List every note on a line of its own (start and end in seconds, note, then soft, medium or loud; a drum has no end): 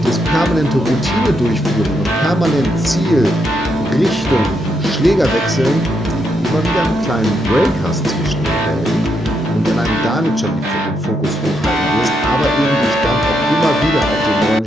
0.05 0.23 A1 medium
0.05 0.25 A2 medium
0.05 0.25 E3 medium
0.05 snare loud
0.05 open hi-hat medium
0.26 0.43 D2 medium
0.26 0.45 D3 medium
0.26 0.45 A3 loud
0.26 0.46 D4 medium
0.26 kick medium
0.45 0.63 D2 medium
0.45 0.64 D3 medium
0.45 0.64 A3 medium
0.45 kick loud
0.45 open hi-hat medium
0.66 0.83 D2 medium
0.66 0.84 D3 medium
0.66 0.84 A3 medium
0.85 1.03 B1 medium
0.85 1.04 D3 medium
0.85 1.05 A3 medium
0.85 snare loud
0.85 open hi-hat medium
1.05 1.23 G1 medium
1.05 1.24 G2 medium
1.05 1.25 D3 medium
1.05 1.25 G3 loud
1.05 kick medium
1.25 1.60 E2 medium
1.25 1.44 G2 medium
1.25 1.44 D3 medium
1.25 kick loud
1.25 open hi-hat medium
1.45 1.64 G2 medium
1.45 1.64 D3 medium
1.65 1.82 D2 medium
1.65 1.83 G2 medium
1.65 1.84 D3 medium
1.65 snare loud
1.65 open hi-hat medium
1.84 2.06 D2 medium
1.84 2.03 G2 medium
1.84 2.03 D3 medium
1.84 kick medium
2.05 2.39 A1 medium
2.05 2.25 A2 medium
2.05 2.25 E3 medium
2.05 2.25 A3 medium
2.05 kick loud
2.05 open hi-hat medium
2.26 2.44 A2 medium
2.26 2.44 E3 medium
2.44 2.62 A1 loud
2.44 2.64 A2 medium
2.44 2.64 E3 medium
2.44 snare loud
2.44 open hi-hat medium
2.65 2.82 A1 medium
2.65 2.83 A2 medium
2.65 2.84 E3 medium
2.65 kick medium
2.84 3.02 C#2 medium
2.84 3.03 A2 medium
2.84 3.03 E3 medium
2.84 kick medium
2.84 open hi-hat medium
3.05 3.22 A1 medium
3.05 3.23 A2 medium
3.05 3.24 E3 medium
3.24 3.42 A1 medium
3.24 3.44 A2 medium
3.24 3.44 E3 medium
3.24 snare loud
3.24 open hi-hat medium
3.44 3.62 D2 medium
3.44 3.64 D3 medium
3.44 3.64 A3 medium
3.44 3.64 D4 loud
3.44 kick medium
3.65 3.82 D2 loud
3.65 3.84 D3 medium
3.65 3.84 A3 medium
3.65 kick loud
3.65 open hi-hat medium
3.85 4.02 D2 medium
3.85 4.04 D3 medium
3.85 4.04 A3 medium
4.04 4.22 B1 medium
4.04 4.24 D3 medium
4.04 4.24 A3 medium
4.04 snare loud
4.04 open hi-hat medium
4.25 4.42 G1 medium
4.25 4.44 G2 medium
4.25 4.44 D3 medium
4.25 4.45 G3 loud
4.25 kick medium
4.44 4.79 E2 medium
4.44 4.63 G2 medium
4.44 4.63 D3 medium
4.44 kick medium
4.44 open hi-hat medium
4.65 4.83 G2 medium
4.65 4.83 D3 medium
4.84 5.02 D2 medium
4.84 5.03 G2 medium
4.84 5.03 D3 medium
4.84 snare loud
4.84 open hi-hat medium
5.04 5.22 D2 medium
5.04 5.23 G2 medium
5.04 5.23 D3 medium
5.04 kick loud
5.24 5.59 A1 medium
5.24 5.43 A2 medium
5.24 5.44 E3 medium
5.24 5.44 A3 medium
5.24 kick loud
5.24 crash loud
5.45 5.63 A2 medium
5.45 5.63 E3 medium
5.64 5.82 A1 medium
5.64 5.83 A2 medium
5.64 5.83 E3 medium
5.64 snare loud
5.64 open hi-hat medium
5.85 6.02 A1 medium
5.85 6.03 A2 medium
5.85 6.04 E3 medium
5.85 kick medium
6.05 6.22 C#2 loud
6.05 6.23 A2 medium
6.05 6.24 E3 medium
6.05 kick medium
6.05 open hi-hat medium
6.23 6.41 A1 medium
6.23 6.43 A2 medium
6.23 6.43 E3 medium
6.44 6.62 A1 medium
6.44 6.63 A2 medium
6.44 6.63 E3 medium
6.44 snare medium
6.44 open hi-hat medium
6.65 6.82 D2 medium
6.65 6.83 D3 medium
6.65 6.84 A3 loud
6.65 6.84 D4 loud
6.65 kick medium
6.84 7.02 D2 medium
6.84 7.03 D3 medium
6.84 7.03 A3 medium
6.84 kick loud
6.84 open hi-hat medium
7.04 7.21 D2 medium
7.04 7.23 D3 medium
7.04 7.23 A3 medium
7.24 7.42 A1 medium
7.24 7.43 D3 medium
7.24 7.43 A3 medium
7.24 snare loud
7.24 open hi-hat medium
7.45 7.62 G1 medium
7.45 7.64 G2 medium
7.45 7.64 D3 loud
7.45 7.64 G3 loud
7.45 kick medium
7.65 7.99 E2 medium
7.65 7.83 G2 medium
7.65 7.83 D3 medium
7.65 kick loud
7.65 open hi-hat medium
7.86 8.03 G2 medium
7.86 8.03 D3 medium
8.05 8.22 D2 medium
8.05 8.23 G2 medium
8.05 8.23 D3 medium
8.05 snare loud
8.05 open hi-hat medium
8.25 8.42 D2 medium
8.25 8.43 G2 medium
8.25 8.43 D3 medium
8.25 kick medium
8.44 8.79 A1 loud
8.44 8.63 A2 medium
8.44 8.63 E3 medium
8.44 8.63 A3 medium
8.44 kick loud
8.44 open hi-hat medium
8.65 8.83 A2 medium
8.65 8.83 E3 medium
8.85 9.02 A1 medium
8.85 9.03 A2 medium
8.85 9.03 E3 medium
8.85 snare loud
8.85 open hi-hat medium
9.05 9.22 A1 medium
9.05 9.23 A2 medium
9.05 9.23 E3 medium
9.05 kick medium
9.26 9.42 C#2 medium
9.26 9.43 A2 medium
9.26 9.43 E3 medium
9.26 kick loud
9.26 open hi-hat soft
9.45 9.62 A1 medium
9.45 9.63 A2 medium
9.45 9.63 E3 medium
9.65 9.82 C#2 medium
9.65 9.82 A2 medium
9.65 9.83 E3 loud
9.65 snare loud
9.65 open hi-hat medium
9.85 10.02 D2 medium
9.85 10.03 D3 medium
9.85 10.03 A3 loud
9.85 10.04 D4 medium
9.85 kick medium
10.04 10.22 D3 medium
10.04 10.22 A3 medium
10.26 10.43 D3 medium
10.26 10.43 A3 medium
10.47 10.63 D3 medium
10.47 10.63 A3 medium
10.65 10.83 G2 medium
10.65 10.83 D3 loud
10.65 10.83 G3 loud
10.85 11.02 G2 medium
10.85 11.02 D3 medium
11.04 11.22 G2 medium
11.04 11.22 D3 medium
11.24 11.42 G2 medium
11.24 11.42 D3 medium
11.24 snare medium
11.44 11.62 G2 medium
11.44 11.62 D3 medium
11.44 snare loud
11.64 11.83 D2 loud
11.64 11.83 D3 medium
11.64 11.84 A3 medium
11.64 11.84 D4 loud
11.64 kick loud
11.64 open hi-hat medium
11.68 12.21 F#5 loud
11.84 12.03 D2 medium
11.84 12.02 D3 medium
11.84 12.02 A3 loud
11.84 12.03 D4 loud
12.03 12.23 D2 medium
12.03 12.22 D3 medium
12.03 12.23 A3 loud
12.03 12.23 D4 loud
12.03 snare loud
12.03 open hi-hat medium
12.23 12.43 D2 medium
12.23 12.42 D3 medium
12.23 12.44 A3 loud
12.23 12.43 D4 loud
12.23 kick medium
12.43 12.62 D2 loud
12.43 12.62 D3 medium
12.43 12.63 A3 medium
12.43 12.62 D4 medium
12.43 12.65 D5 medium
12.43 kick loud
12.43 open hi-hat medium
12.63 12.83 D2 medium
12.63 12.81 D3 medium
12.63 12.83 A3 medium
12.63 12.83 D4 loud
12.63 13.05 C#5 loud
12.83 13.02 D2 medium
12.83 13.01 D3 medium
12.83 13.03 A3 medium
12.83 13.02 D4 loud
12.83 snare loud
12.83 open hi-hat medium
13.02 13.22 A1 medium
13.02 13.22 D3 medium
13.02 13.23 A3 medium
13.02 13.22 D4 medium
13.02 13.23 D5 medium
13.02 kick medium
13.23 13.42 D2 loud
13.23 13.40 D3 medium
13.23 13.41 A3 medium
13.23 13.40 D4 loud
13.23 13.42 D5 loud
13.23 kick loud
13.23 open hi-hat medium
13.41 13.61 D2 medium
13.41 13.60 D3 medium
13.41 13.61 A3 medium
13.41 13.61 D4 loud
13.41 13.82 D5 loud
13.61 13.81 D2 medium
13.61 13.80 D3 medium
13.61 13.81 A3 loud
13.61 13.80 D4 medium
13.61 snare loud
13.61 open hi-hat medium
13.81 14.01 D2 medium
13.81 13.99 D3 loud
13.81 14.01 A3 loud
13.81 14.01 D4 loud
13.81 14.02 E5 medium
13.81 kick medium
14.00 14.20 D2 loud
14.00 14.19 D3 medium
14.00 14.20 A3 medium
14.00 14.20 D4 medium
14.00 14.42 D5 loud
14.00 kick loud
14.00 open hi-hat medium
14.20 14.40 D2 medium
14.20 14.40 D3 loud
14.20 14.42 A3 loud
14.20 14.41 D4 loud
14.41 14.59 D2 medium
14.41 14.59 D3 loud
14.41 14.59 A3 loud
14.41 14.59 D4 loud
14.41 14.59 F#5 loud
14.41 snare loud
14.41 open hi-hat medium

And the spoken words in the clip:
das permanente Routine durchführen und permanent Ziel, Richtung, Schläger wechseln, immer wieder einen kleinen Break hast zwischen den Bällen und allein damit schon die, den Fokus hochhalten wirst, aber eben dich dann auch immer wieder auf den neuen